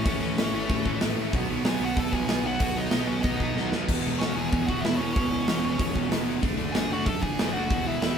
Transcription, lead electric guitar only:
0.05 0.98 C#4 medium
0.05 0.97 C#5 medium
1.65 1.80 G#4 medium
1.65 1.82 G#5 loud
1.82 1.97 F#4 medium
1.82 2.00 F#5 loud
1.98 2.13 A4 medium
1.98 2.14 A5 loud
2.13 2.43 G#4 loud
2.13 2.46 G#5 loud
2.46 2.76 F#4 medium
2.46 2.79 F#5 loud
2.77 2.91 D#4 medium
2.77 2.90 D#5 medium
2.91 3.08 D#4 medium
2.91 3.08 D#5 medium
3.07 3.23 C#4 medium
3.07 3.22 C#5 medium
3.22 3.69 D#4 medium
3.22 3.68 D#5 medium
4.19 4.35 C#4 medium
4.19 4.36 C#5 medium
4.36 4.50 G#4 medium
4.36 4.48 G#5 loud
4.49 4.67 G#4 medium
4.49 4.66 G#5 loud
4.66 4.84 F#4 medium
4.66 4.84 F#5 loud
4.80 4.96 E5 loud
4.85 5.00 E4 medium
4.97 5.16 C#4 medium
4.97 5.11 C#5 medium
5.13 6.06 C#5 medium
5.18 6.09 C#4 medium
6.72 6.90 G#4 medium
6.72 6.92 G#5 loud
6.92 7.07 F#4 medium
6.92 7.06 F#5 loud
7.05 7.21 A4 medium
7.05 7.22 A5 loud
7.22 7.53 G#4 medium
7.22 7.53 G#5 loud
7.53 7.84 F#4 medium
7.53 7.87 F#5 loud
7.88 8.02 E4 medium
7.88 8.01 E5 medium
8.03 8.17 E4 medium
8.03 8.17 E5 medium

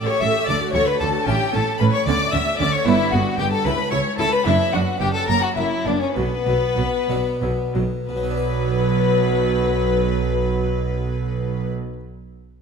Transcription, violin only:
0.07 0.22 C#5 medium
0.21 0.46 E5 medium
0.47 0.72 D5 medium
0.73 0.89 C#5 medium
0.87 1.00 B4 medium
1.00 1.08 A4 medium
1.27 1.53 G4 medium
1.54 1.79 A4 medium
1.80 1.85 B4 medium
1.92 2.05 C#5 medium
2.06 2.34 D5 medium
2.32 2.57 E5 medium
2.58 2.74 D5 loud
2.73 2.87 C#5 medium
2.85 3.14 E4 medium
3.12 3.38 F#4 medium
3.39 3.44 G4 medium
3.52 3.66 A4 medium
3.65 3.91 B4 medium
3.91 3.99 C#5 loud
4.19 4.34 A4 loud
4.33 4.47 B4 medium
4.45 4.74 E4 medium
4.73 5.00 F#4 medium
5.00 5.13 G4 medium
5.14 5.28 A4 medium
5.28 5.42 A#4 medium
5.43 5.49 F#4 medium
5.58 5.88 E4 medium
5.87 6.01 D4 medium
6.02 6.08 C#4 medium
6.16 7.72 B3 medium
8.09 11.72 B4 medium

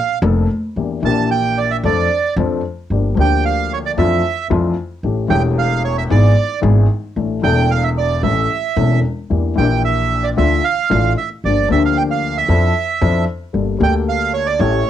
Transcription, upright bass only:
0.22 0.45 F1 medium
0.76 0.99 E2 soft
1.03 1.80 A#1 medium
1.83 2.06 F2 medium
2.36 2.60 F2 medium
2.90 3.13 G1 medium
3.17 3.94 D2 medium
3.98 4.20 F2 medium
4.51 4.73 F2 medium
5.03 5.26 A1 medium
5.30 6.06 E1 medium
6.10 6.33 G#1 medium
6.63 6.85 G#1 medium
7.16 7.39 A1 medium
7.44 8.19 E1 medium
8.23 8.46 A1 medium
8.77 8.99 E1 medium
9.30 9.53 E2 soft
9.58 10.33 A#1 medium
10.38 10.60 D2 medium
10.91 11.13 A1 medium
11.44 11.66 G1 soft
11.70 12.45 D2 medium
12.49 12.71 F2 medium
13.01 13.23 F2 medium
13.54 13.76 G1 medium
13.80 14.56 D2 medium
14.59 14.82 A1 medium

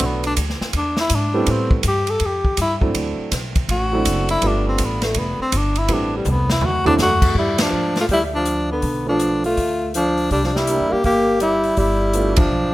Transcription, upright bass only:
0.01 0.36 B1 medium
0.37 0.60 D2 medium
0.61 muted upright bass stroke soft
0.73 1.10 E2 medium
1.10 1.47 G#2 medium
1.47 1.83 A2 medium
1.84 2.20 G2 medium
2.21 2.57 F2 medium
2.58 2.94 G2 medium
2.95 3.17 D2 medium
3.19 muted upright bass stroke soft
3.32 3.68 B1 medium
3.68 4.04 A1 medium
4.06 4.41 F#1 medium
4.42 4.78 G1 medium
4.79 5.15 A1 medium
5.15 5.38 F1 medium
5.39 muted upright bass stroke soft
5.52 5.88 G1 medium
5.89 6.25 A1 medium
6.25 6.61 C2 medium
6.61 6.98 D2 medium
6.99 7.34 F#2 medium
7.35 7.70 G2 medium
7.72 8.07 G#2 medium
8.09 8.79 D2 medium
8.83 9.53 B1 medium
9.57 10.27 D2 medium
10.31 10.76 C2 medium
10.80 10.91 E2 medium
10.92 11.03 G2 medium
11.04 11.74 G1 medium
11.77 12.47 G1 medium
12.50 12.74 B1 medium

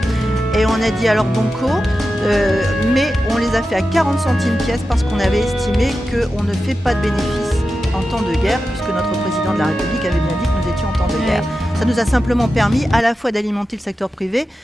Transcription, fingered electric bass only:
0.03 0.48 B1 loud
0.54 0.67 B1 medium
0.87 1.15 A1 medium
1.19 1.47 B2 medium
1.52 muted fingered electric bass stroke soft
1.67 1.95 F#2 medium
1.99 2.32 A1 medium
2.32 2.47 F#1 medium
2.64 2.93 F#1 loud
3.14 3.27 F#1 medium
3.47 3.60 F#1 medium
3.62 muted fingered electric bass stroke soft
3.79 4.21 F#2 medium
4.27 4.55 F#2 medium
4.59 4.75 F#1 medium
4.92 5.07 C#2 medium
5.09 muted fingered electric bass stroke soft
5.24 5.68 F#1 loud
5.75 5.88 F#1 medium
5.90 muted fingered electric bass stroke soft
6.07 6.36 E1 medium
6.39 6.68 F#2 medium
6.72 muted fingered electric bass stroke soft
6.86 7.15 C#2 medium
7.19 7.35 E1 medium
7.52 7.67 E1 medium
7.68 muted fingered electric bass stroke soft
7.84 8.13 G#1 loud
8.35 8.48 G#1 medium
8.49 muted fingered electric bass stroke soft
8.67 8.80 G#1 medium
8.82 muted fingered electric bass stroke soft
8.99 9.41 G#2 medium
9.47 9.75 G#2 medium
9.80 9.95 G#1 medium
10.12 10.28 D#2 medium
10.31 muted fingered electric bass stroke soft
10.45 10.89 F1 loud
10.95 11.08 F1 medium
11.10 muted fingered electric bass stroke soft
11.28 11.56 D#2 medium
11.60 11.89 F2 medium
11.93 muted fingered electric bass stroke soft
12.07 12.36 C2 medium
12.39 12.55 D#2 medium
12.57 12.70 D#2 medium
12.72 12.88 D2 medium
12.90 13.00 C2 medium

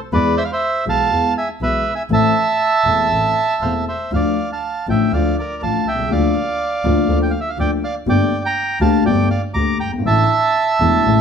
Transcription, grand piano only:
0.12 0.33 E2 medium
0.12 0.33 E3 medium
0.12 0.33 G#3 medium
0.12 0.33 B3 medium
0.12 0.33 G#4 medium
0.85 1.06 B1 soft
0.85 1.07 B2 medium
0.85 1.06 E3 soft
0.85 1.06 G#3 soft
0.85 1.06 B3 soft
0.85 1.07 G#4 soft
1.11 1.32 E2 medium
1.11 1.32 E3 medium
1.11 1.32 G#3 soft
1.11 1.32 B3 soft
1.11 1.32 G#4 soft
1.61 1.82 B1 soft
1.61 1.82 B2 soft
1.61 1.81 E3 soft
1.61 1.81 G#3 soft
1.61 1.82 B3 soft
1.61 1.82 G#4 soft
2.10 2.31 A1 medium
2.10 2.31 A2 medium
2.10 2.31 E3 medium
2.10 2.31 A3 medium
2.10 2.31 C4 medium
2.10 2.32 A4 medium
2.85 3.06 E1 soft
2.85 3.07 E2 soft
2.85 3.06 E3 soft
2.85 3.06 A3 soft
2.85 3.06 C4 soft
2.85 3.06 A4 soft
3.10 3.32 A1 soft
3.10 3.32 A2 soft
3.10 3.31 E3 soft
3.10 3.31 A3 soft
3.10 3.32 C4 soft
3.10 3.32 A4 soft
3.62 3.83 E1 soft
3.62 3.84 E2 soft
3.62 3.83 E3 soft
3.62 3.84 A3 soft
3.62 3.84 C4 soft
3.62 3.84 A4 soft
4.12 4.34 D2 medium
4.12 4.33 D3 medium
4.12 4.33 F3 soft
4.12 4.33 A3 soft
4.12 4.34 F4 medium
4.88 5.09 A1 medium
4.88 5.09 A2 medium
4.88 5.09 D3 medium
4.88 5.09 F3 medium
4.88 5.09 A3 medium
4.88 5.09 F4 medium
5.12 5.33 D2 medium
5.12 5.33 D3 medium
5.12 5.33 F3 soft
5.12 5.33 A3 medium
5.12 5.33 F4 medium
5.62 5.83 A1 soft
5.62 5.83 A2 soft
5.62 5.83 D3 soft
5.62 5.83 F3 soft
5.62 5.83 A3 soft
5.62 5.83 F4 soft
5.94 6.00 B1 soft
5.99 6.05 C2 medium
6.05 6.11 C#2 medium
6.11 6.32 D2 medium
6.11 6.32 D3 medium
6.11 6.32 F3 soft
6.11 6.32 A#3 medium
6.11 6.32 F4 medium
6.84 7.05 D2 medium
6.84 7.05 D3 medium
6.84 7.05 F3 medium
6.84 7.05 A#3 medium
6.84 7.05 F4 medium
7.08 7.29 D2 medium
7.08 7.30 D3 medium
7.08 7.30 F3 medium
7.08 7.30 A#3 medium
7.08 7.30 F4 medium
7.57 7.79 D2 soft
7.57 7.79 D3 soft
7.57 7.78 F3 soft
7.57 7.78 A#3 soft
7.57 7.79 F4 soft
8.06 8.28 G1 medium
8.06 8.28 G2 medium
8.06 8.27 D3 medium
8.06 8.28 A3 medium
8.06 8.28 A#3 medium
8.06 8.28 G4 medium
8.81 9.02 D2 medium
8.81 9.02 D3 medium
8.81 9.02 A3 medium
8.81 9.02 A#3 medium
8.81 9.02 G4 medium
9.05 9.26 G1 medium
9.05 9.27 G2 medium
9.05 9.26 D3 medium
9.05 9.26 A3 medium
9.05 9.27 A#3 medium
9.05 9.27 G4 medium
9.55 9.76 D2 soft
9.55 9.76 D3 soft
9.55 9.76 A3 soft
9.55 9.76 A#3 soft
9.55 9.77 G4 soft
9.87 9.93 F#1 soft
9.93 9.99 G1 medium
9.99 10.05 G#1 medium
10.05 10.26 A1 medium
10.05 10.26 A2 medium
10.05 10.26 D3 medium
10.05 10.26 E3 medium
10.05 10.26 A3 medium
10.05 10.27 E4 medium
10.81 11.02 E1 medium
10.81 11.01 E2 medium
10.81 11.01 D3 medium
10.81 11.01 E3 medium
10.81 11.02 A3 medium
10.81 11.01 E4 medium
11.06 11.20 A1 medium
11.06 11.20 A2 medium
11.06 11.20 C#3 medium
11.06 11.20 E3 medium
11.06 11.20 A3 medium
11.06 11.20 E4 medium

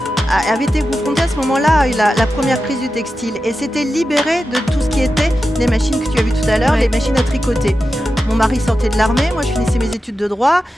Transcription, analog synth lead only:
0.00 0.58 C#4 loud
0.68 1.33 G#4 loud
1.43 2.08 G#4 loud
2.18 2.68 B4 medium
4.68 5.33 D#4 loud
5.43 6.08 D#4 loud
6.18 6.83 D#4 loud
6.93 8.58 C#4 loud
8.68 9.33 G#4 loud
9.43 9.94 F#4 loud

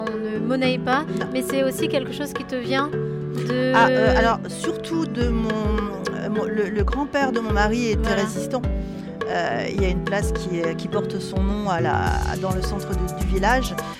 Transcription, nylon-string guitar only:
0.00 0.64 G3 medium
0.00 0.70 E4 medium
0.07 0.70 B4 medium
0.35 0.70 D4 medium
0.64 1.78 E3 medium
0.93 1.49 E4 medium
1.21 1.84 G4 medium
1.50 1.84 E4 medium
1.78 2.99 F#3 medium
2.07 2.99 C#4 medium
2.35 2.99 F#4 medium
2.64 2.99 A3 medium
2.93 4.13 D3 medium
3.21 3.77 D4 medium
3.50 4.13 F#4 medium
3.78 4.13 D4 medium
4.07 5.21 G3 medium
4.35 4.51 D4 medium
4.51 5.27 E4 medium
4.64 5.27 B4 medium
4.93 5.27 D4 medium
5.21 6.35 E3 medium
5.50 6.06 E4 medium
5.78 6.42 G4 medium
6.07 6.42 E4 medium
6.35 7.56 F#3 medium
6.64 7.56 C#4 medium
6.93 7.56 F#4 medium
7.21 7.56 A3 medium
7.50 8.70 D3 medium
7.78 8.34 D4 medium
8.07 8.70 F#4 medium
8.35 8.70 D4 medium
8.64 9.78 G3 medium
8.93 9.84 E4 medium
9.21 9.84 B4 medium
9.50 9.84 D4 medium
9.78 10.92 E3 medium
10.07 10.63 E4 medium
10.36 10.99 G4 medium
10.64 10.99 E4 medium
10.93 12.13 F#3 medium
11.21 12.13 C#4 medium
11.50 12.13 F#4 medium
11.78 12.13 A3 medium
12.07 13.27 D3 medium
12.36 13.27 A3 medium
12.64 13.27 D4 medium
12.93 13.27 F#4 medium
13.21 13.96 G3 medium
13.50 13.96 B4 medium
13.78 13.96 E4 medium

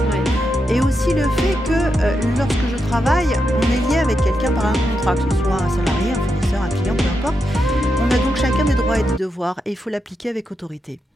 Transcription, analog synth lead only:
0.00 0.25 A#4 loud
0.26 0.78 C5 loud
0.82 1.68 C5 loud
1.66 2.50 D#4 medium
3.06 3.86 C5 loud
3.90 4.48 C5 loud
4.47 5.32 A#4 loud
5.31 5.60 G4 loud
5.59 6.71 F4 medium
7.55 8.35 C5 loud
8.39 8.96 C5 loud
8.95 9.18 A#4 loud

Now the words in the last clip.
Hein. Et aussi le fait que euh, lorsque je travaille, on est lié avec quelqu'un par un contrat, que ce soit un salarié, un fournisseur, un client, peu importe. On a donc chacun des droits et des devoirs et il faut l'appliquer avec autorité.